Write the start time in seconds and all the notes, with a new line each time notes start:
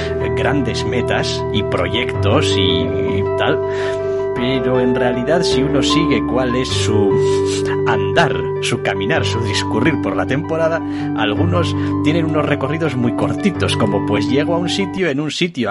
Already playing: E1 E2 E5 B5
0.00 G4
0.20 B2 B5
0.40 E5
0.60 G4
0.79 B5
0.99 E5
1.18 G4
1.39 B5
1.56 E5
1.75 G4
1.95 B5
2.13 G1 G2 E5
2.33 G4
2.51 G3 B5
2.69 E5
2.88 G4
3.08 B5
3.26 E5
3.42 G4
3.62 B5
3.80 E5
3.99 G4
4.19 B5
4.36 C2 E5
4.54 G4
4.74 A5
4.95 E5
5.13 G4
5.33 A5
5.51 D2 D5
5.69 F#4
5.89 D4 C6
6.10 D5
6.30 F#4
6.49 C6
6.69 G1 G2 D5
6.89 G4
7.10 D3 B5
7.31 D5
7.53 G4
7.72 B5
7.92 D5
8.13 G4
8.33 B5
8.56 D5
8.77 G4
8.96 B5
9.14 G1 G2 D5
9.33 B5
9.52 D4 A5
9.72 B5
9.91 G5
10.09 F#5
10.27 G5
10.44 B5
10.62 D4 G5
10.80 F#5
10.99 D3 G5
11.17 D5
11.35 G1 G2 D5
11.54 C6
11.73 D4 B5
11.91 C6
12.09 F#5
12.28 E5
12.47 F#5
12.66 C6
12.84 D4 F#5
13.02 E5
13.17 D3 F#5
13.38 D5
13.54 G1 G2 D5
13.72 B5
13.91 D4 A5
14.10 B5
14.28 G5
14.45 F#5
14.66 G5
14.81 B5